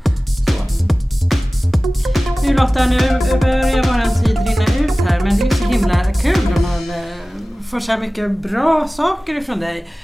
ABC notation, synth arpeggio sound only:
X:1
M:4/4
L:1/16
Q:1/4=143
K:F
V:1 name="Synth arpeggio sound"
z16 | z _G z c F F G F F z3 F f F F | F f f A f _g F z2 f f A z2 _G F | z _G z c F F G F F z3 c F F2 |
z16 |]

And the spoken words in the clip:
Så. Nu Lotta, nu börjar vår tid rinna ut här men det är ju så himla kul när man eh, får så här mycket bra saker ifrån dig.